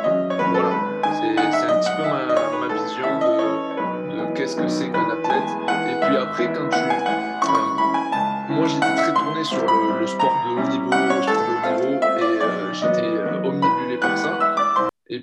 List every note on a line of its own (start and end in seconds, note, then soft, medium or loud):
0.04 0.36 F#3 soft
0.04 0.37 C#4 soft
0.04 0.37 F#4 soft
0.04 0.30 D#5 medium
0.30 0.39 C#5 medium
0.39 0.69 F#3 soft
0.39 0.69 C#4 medium
0.39 0.69 F#4 medium
0.39 0.55 B4 loud
0.54 0.71 A4 medium
0.71 1.04 G#1 medium
0.71 1.04 B4 medium
1.03 1.35 D#3 soft
1.03 1.35 D#4 soft
1.03 1.36 G#4 soft
1.03 1.38 G#5 loud
1.37 1.68 D#3 medium
1.37 1.68 D#4 medium
1.37 1.68 G#4 medium
1.37 1.54 F#5 loud
1.53 1.70 E5 loud
1.68 2.03 B1 medium
1.68 1.86 D#5 loud
1.86 2.04 F#5 loud
2.04 2.36 D#3 soft
2.04 2.36 D#4 soft
2.04 2.36 G#4 medium
2.04 2.30 E5 medium
2.29 2.38 D#5 medium
2.37 2.68 D#3 medium
2.37 2.68 D#4 medium
2.37 2.68 G#4 medium
2.37 2.54 C#5 loud
2.53 2.70 B4 medium
2.69 3.04 A1 medium
2.69 3.04 A4 medium
3.03 3.38 E3 soft
3.03 3.39 C#4 soft
3.03 3.38 A4 soft
3.03 3.23 E5 medium
3.21 3.41 D#5 medium
3.39 3.75 E3 medium
3.39 3.75 C#4 medium
3.39 3.75 A4 medium
3.39 3.69 C#5 medium
3.71 3.79 C#5 medium
3.77 4.17 B1 medium
3.77 4.57 B4 medium
4.18 4.54 E3 soft
4.18 4.54 B3 soft
4.18 4.54 G#4 soft
4.57 4.94 B1 medium
4.57 4.91 D#3 soft
4.57 4.92 B3 soft
4.57 4.92 F#4 soft
4.94 5.31 E2 medium
4.94 5.24 B4 medium
5.24 5.32 A5 medium
5.30 5.66 E3 soft
5.30 5.66 B3 medium
5.30 5.66 G#4 medium
5.30 5.68 G#5 medium
5.68 6.00 E3 medium
5.68 6.01 B3 soft
5.68 6.01 G#4 medium
5.68 6.03 F#5 loud
6.02 6.38 G#1 medium
6.02 6.75 E5 medium
6.38 6.72 E3 medium
6.38 6.72 B3 medium
6.38 6.72 E4 medium
6.72 7.05 E3 medium
6.72 7.05 B3 medium
6.72 7.05 E4 medium
6.72 6.91 F#5 loud
6.90 7.08 G#5 loud
7.06 7.43 A1 medium
7.06 7.43 F#5 medium
7.42 7.76 E3 medium
7.42 7.76 C#4 medium
7.42 7.76 E4 medium
7.42 7.50 C#6 loud
7.48 7.57 B5 medium
7.55 7.78 C#6 loud
7.78 8.10 E3 medium
7.78 8.10 C#4 medium
7.78 8.10 E4 medium
7.78 7.96 B5 loud
7.94 8.12 G#5 loud
8.12 8.48 C#2 medium
8.12 8.84 A5 loud
8.49 8.81 E3 medium
8.49 8.81 C#4 medium
8.49 8.82 E4 medium
8.82 9.14 E3 medium
8.82 9.14 C#4 medium
8.82 9.14 E4 medium
8.82 9.00 F#5 loud
8.98 9.16 E5 loud
9.16 9.50 A1 medium
9.16 9.69 C6 loud
9.51 9.83 G3 medium
9.51 9.83 C4 medium
9.51 9.83 E4 medium
9.68 10.20 B5 loud
9.88 10.18 G3 medium
9.88 10.18 C4 medium
9.88 10.18 E4 medium
10.19 10.55 A#1 medium
10.19 10.93 A#5 loud
10.57 10.90 G3 medium
10.57 10.90 C#4 medium
10.57 10.90 E4 medium
10.92 11.25 G3 medium
10.92 11.25 C#4 medium
10.92 11.25 E4 medium
10.92 11.10 F#5 loud
11.10 11.28 C#5 loud
11.27 11.64 A1 medium
11.27 11.64 A4 loud
11.63 11.99 A3 medium
11.63 11.99 C4 medium
11.63 12.00 F4 medium
11.63 12.02 F5 loud
12.02 12.38 A3 medium
12.02 12.38 C4 medium
12.02 12.39 F4 medium
12.02 12.21 E5 loud
12.21 12.39 D5 loud
12.40 12.82 B1 medium
12.40 12.83 D5 loud
12.82 13.21 F#3 medium
12.82 13.21 B3 medium
12.82 13.21 F#4 medium
12.82 13.44 D#5 medium
13.26 13.60 F#3 medium
13.26 13.60 B3 soft
13.26 13.61 F#4 medium
13.62 14.01 E2 medium
13.62 14.00 B4 medium
13.62 14.02 B5 loud
14.02 14.74 E3 medium
14.02 14.74 B3 medium
14.02 14.74 G4 medium
14.02 14.39 F#5 medium
14.02 14.41 F#6 loud
14.40 14.58 E5 medium
14.40 14.59 E6 medium
14.57 14.75 D5 medium
14.57 14.76 D6 loud
14.76 14.89 C2 medium
14.76 14.89 C5 medium
14.76 14.89 C6 medium